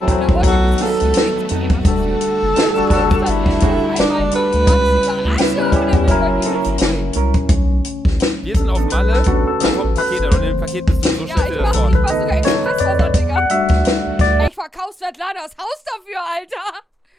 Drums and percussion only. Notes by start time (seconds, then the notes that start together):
0.08 kick, closed hi-hat
0.29 kick
0.43 kick, closed hi-hat
0.78 snare, closed hi-hat
1.00 closed hi-hat
1.14 snare, closed hi-hat
1.49 closed hi-hat
1.70 kick, closed hi-hat
1.85 kick, closed hi-hat
2.21 closed hi-hat
2.56 snare, closed hi-hat
2.90 kick, snare, closed hi-hat
3.11 kick
3.26 closed hi-hat
3.46 kick, snare
3.60 kick, closed hi-hat
3.96 snare, closed hi-hat
4.31 closed hi-hat
4.52 closed hi-hat
4.67 kick, closed hi-hat
5.03 closed hi-hat
5.38 snare, closed hi-hat
5.72 kick, closed hi-hat
5.93 kick, closed hi-hat
6.08 kick, closed hi-hat
6.42 closed hi-hat
6.64 closed hi-hat
6.78 snare, closed hi-hat
7.13 closed hi-hat
7.34 kick, closed hi-hat
7.49 kick, closed hi-hat
7.84 closed hi-hat
8.05 kick, snare
8.20 snare, closed hi-hat
8.54 kick, closed hi-hat
8.75 closed hi-hat
8.90 closed hi-hat
9.13 snare
9.24 kick, closed hi-hat
9.60 snare, closed hi-hat
9.96 open hi-hat
10.16 closed hi-hat
10.31 kick, closed hi-hat
10.67 closed hi-hat
10.88 kick
11.03 snare, closed hi-hat
11.37 kick, closed hi-hat
11.73 closed hi-hat
11.93 kick
12.07 closed hi-hat
12.43 snare, closed hi-hat
12.78 closed hi-hat
12.99 kick
13.14 kick, closed hi-hat
13.50 closed hi-hat
13.68 kick, closed hi-hat
13.73 snare
13.85 snare, closed hi-hat
14.19 kick, snare, closed hi-hat